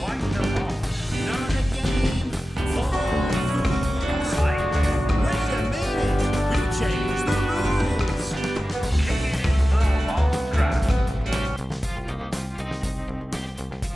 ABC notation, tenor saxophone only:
X:1
M:4/4
L:1/8
Q:1/4=83
K:D
V:1 name="Tenor saxophone"
z8 | D C C D3 C2 | B, D F4- F z | B, A, A,2 B, A, B, C |]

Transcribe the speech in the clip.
Quite the lot. Not a game for fools. Right. Wait a minute, we've changed the rules. Kick it into the long grass.